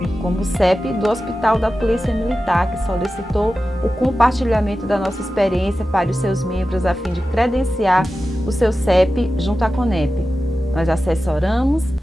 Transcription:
<<
  \new Staff \with { instrumentName = "Clean electric guitar" } { \time 4/4 \key c \dorian \tempo 4 = 60 r8 f''4 ees''16 c''16 ees''16 f''8. g''8 c''8~ | c''2. r4 | r1 | }
  \new Staff \with { instrumentName = "Ambient pad" } { \time 4/4 \key c \dorian << { <g' f'' ees'''>1 | <bes' c'' ees'''>1 | <c' bes' c'' d''>1 | } \\ { a''1 | c'''2 bes''2 | r1 | } >> }
  \new Staff \with { instrumentName = "FM electric piano" } { \time 4/4 \key c \dorian <f a c' ees' g'>1 | <bes c' d' ees' g'>1 | <ees bes c' d' g'>1 | }
  \new Staff \with { instrumentName = "Analog synth bass" } { \clef bass \time 4/4 \key c \dorian f,,8. r8. g,,8 f,,8 r16 g,,16 r16 a,,16 b,,8 | c,8. r8. d,8 c8 c,8 d,8 b,,16 r16 | c,1 | }
  \new DrumStaff \with { instrumentName = "Drums" } \drummode { \time 4/4 bd8 bd8 ss8 bd8 bd8 bd8 ss16 bd8. | bd8 bd8 ss8 bd8 r4 ss4 | <hho bd sn>4 r4 r4 r4 | }
>>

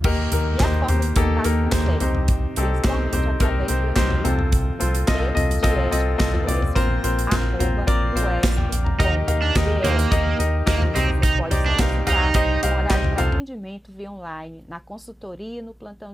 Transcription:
<<
  \new Staff \with { instrumentName = "Grand piano" } { \time 4/4 \key c \dorian \tempo 4 = 107 << { r1 | r1 | r1 | r2. f''16 g''8 bes''16~ |
bes''16 r2. r8. | r1 | } \\ { <bes ees' g' bes'>8 <bes ees' g' bes'>8 <bes ees' g' c''>8 <bes ees' g' c''>8 <bes ees' g' a'>8 <bes ees' g' bes'>8 <bes ees' g' c''>8 <c' ees' g' c''>8~ | <c' ees' g' c''>8 <c' ees' g' a'>8 <c' ees' g' c''>8 <c' ees' g' c''>8 <c' ees' g' bes'>8 <c' ees' g' c''>8 <c' ees' g' c''>8 <c' f' a' c''>8~ | <c' f' a' c''>8 <c' f' a' c''>8 <c' f' a' ees''>8 <c' f' a' ees''>8 <c' f' a' ees''>8 <c' f' a' ees''>8 <c' f' a' ees''>8 <c' f' a' d''>8 | <c' f' bes' c''>8 <c' f' bes' c''>8 <c' f' bes' c''>8 <c' f' bes' c''>8 <c' f' bes' d''>8 <c' f' bes' c''>8 r4 |
<ees' g' bes' ees''>8 <ees' g' bes' f''>8 <ees' g' bes' ees''>8 <ees' g' bes' c''>8 <ees' g' bes' ees''>8 <ees' g' bes' ees''>8 <ees' g' bes' ees''>8 <ees' g' c'' ees''>8~ | <ees' g' c'' ees''>8 <ees' g' c'' d''>8 <ees' g' c'' f''>8 <ees' g' c'' f''>8 <ees' g' c'' ees''>8 <ees' g' c'' f''>8 <ees' g' c'' ees''>8 <f' a' c'' f''>8 | } >> }
  \new Staff \with { instrumentName = "Grand piano" } { \clef bass \time 4/4 \key c \dorian ees4. r2 c8~ | c4 r2 r8 c8~ | c4 r2. | bes,4. r2 r8 |
ees4. r2 c8~ | c4 r2 r8 c8 | }
  \new Staff \with { instrumentName = "Overdriven electric guitar" } { \time 4/4 \key c \dorian r1 | r1 | r1 | r1 |
ees'16 r8 d'16 r8 bes4 r8 bes16 r16 c'16 r16 | ees'16 r8 d'16 r8 ees'4 r4. | }
  \new Staff \with { instrumentName = "Analog synth bass" } { \clef bass \time 4/4 \key c \dorian ees,8 ees,8 ees,8 ees,8 ees,8 ees,8 ees,8 c,8~ | c,8 c,8 c,8 c,8 c,8 c,8 c,8 c,8~ | c,8 c,8 c,8 c,8 c,8 c,8 c,8 c,8 | bes,,8 bes,,8 bes,,8 bes,,8 bes,,8 bes,,8 bes,,8 bes,,8 |
ees,8 ees,8 ees,8 ees,8 ees,8 ees,8 ees,8 c,8~ | c,8 c,8 c,8 c,8 c,8 c,8 c,8 c,8 | }
  \new DrumStaff \with { instrumentName = "Drums" } \drummode { \time 4/4 <cymc bd>8 <hh tomfh>8 <hc hh bd sn>8 <hh tomfh>16 hh16 <hh bd>8 hh8 <hc hh bd sn>16 tomfh16 hh16 tomfh16 | <hh bd>8 hh8 <hc hh bd sn>8 <hh tomfh>8 <hh bd>8 hh8 <hc hh bd sn>16 tomfh16 hh16 tomfh16 | <hh bd>8 hh16 hh16 <hc hh bd sn>8 <hh tomfh>16 hh16 <hh bd>8 hh8 <hc hh bd sn>16 tomfh16 hh16 tomfh16 | <hh bd>8 hh16 hh16 <hc hh bd sn>8 <hh tomfh>8 <hh bd>8 hh8 <hc hh bd sn>16 tomfh16 hh16 tomfh16 |
<hh bd>8 <hh tomfh>8 <hc hh bd sn>8 <hh tomfh>16 hh16 <hh bd>8 hh8 <hc hh bd sn>16 tomfh16 hh16 tomfh16 | <hh bd>8 <hh tomfh>8 <hc hh bd sn>8 <hh tomfh>8 <hh bd>8 hh8 <hc hh bd sn>16 tomfh16 hh16 tomfh16 | }
>>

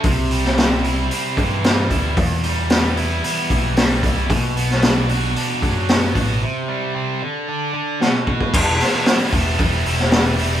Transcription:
<<
  \new Staff \with { instrumentName = "Overdriven electric guitar" } { \time 4/4 \key e \minor \tempo 4 = 113 c8 g8 c'8 e'8 c'8 e8 g8 e'8 | e,8 g8 b8 e'8 b8 e8 g8 e'8 | b,8 b8 d'8 fis'8 d'8 fis8 b8 fis'8 | c8 g8 c'8 d8 d'8 d8 b,8 fis'8 |
<e g b e'>8 <e g b e'>8 <e g b e'>8 <e g b e'>8 <e g b e'>8 <e g b e'>8 <e g b e'>8 <e g b e'>8 | }
  \new Staff \with { instrumentName = "Picked electric bass" } { \clef bass \time 4/4 \key e \minor c,2 r8 g,4 d,8 | e,2 r8 b,,4 c,8 | b,,2 r8 fis,4 a,,8 | r1 |
e,,8 r4 e,,8 e,,8 e,,4. | }
  \new DrumStaff \with { instrumentName = "Drums" } \drummode { \time 4/4 <hho bd>8 hho16 sn16 <hho sn>8 hho8 hho8 <hho bd>8 <hho sn>8 <hho bd>8 | <hho bd>8 hho8 <hho sn>8 hho8 hho8 <hho bd>8 <hho sn>8 <hho bd>8 | <hho bd>8 hho16 sn16 <hho sn>8 hho8 hho8 <hho bd>8 <hho sn>8 <hho bd>8 | r4 r4 r4 sn8 bd16 bd16 |
<cymc bd>8 <hho sn>8 <hho sn>8 <hho bd>8 <hho bd>8 hho16 sn16 <hho sn>8 hho8 | }
>>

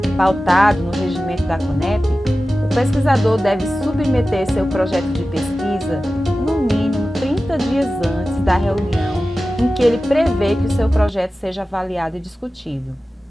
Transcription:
<<
  \new Staff \with { instrumentName = "Grand piano" } { \time 5/4 \key ges \lydian \tempo 4 = 135 des'8 ees'8 des'8 bes8 des'8 ges'8 ees'8 des'8 f'8 aes'8 | c'8 ees'8 des'8 c'8 ees'8 ges'8 ees'8 des'8 ees'8 ges'8 | des'8 ees'8 des'8 bes8 des'8 ges'8 ees'8 des'8 f'8 aes'8 | des'8 ees'8 des'8 bes8 des'8 ges'8 ees'8 des'8 f'8 aes'8 |
ges'8 f'8 ges'8 ges'8 ees'8 des'8 f'8 des'8 des'8 ees'8 | }
  \new Staff \with { instrumentName = "Upright bass" } { \clef bass \time 5/4 \key ges \lydian ges,16 r16 ges,2 r8 f,8. ges,16 ges,16 des,8 r16 | aes,16 r16 aes,2 r8 ges,8. aes,16 aes,16 ees,8 r16 | ges,16 r16 ges,2 r8 f,8. ges,16 ges,16 des,8 r16 | ges,16 r16 ges,2 r8 f,8. ges,16 ees,8 f,8 |
ges,16 r16 ges,2 r8 f,8. ges,16 ges,16 des,8 r16 | }
  \new DrumStaff \with { instrumentName = "Drums" } \drummode { \time 5/4 <hh bd>8 hh8 <hh sn>8 <hh bd>8 <hh sn>8 hh8 hh8 <hh sn>8 hh8 hh8 | <hh bd>8 hh8 <hh sn>8 <hh bd>8 <hh sn>8 hh8 hh8 hh8 hh8 hh8 | <hh bd>8 hh8 <hh sn>8 <hh bd>8 <hh sn>8 hh8 hh8 <hh sn>8 hh8 hh8 | <hh bd>8 <hh sn>8 <hh sn>8 <hh bd>8 <hh sn>8 hh8 <hh bd>8 hh8 \tuplet 3/2 { sn8 toml8 tomfh8 } |
<cymc bd>8 hh8 <hh sn>8 <hh bd>8 <hh sn>8 hh8 hh8 hh8 hh8 hh8 | }
>>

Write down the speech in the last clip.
pautado no regimento da CONEP, o pesquisador deve submeter seu projeto de pesquisa no mínimo 30 dias antes da reunião em que ele prevê que o seu projeto seja avaliado e discutido.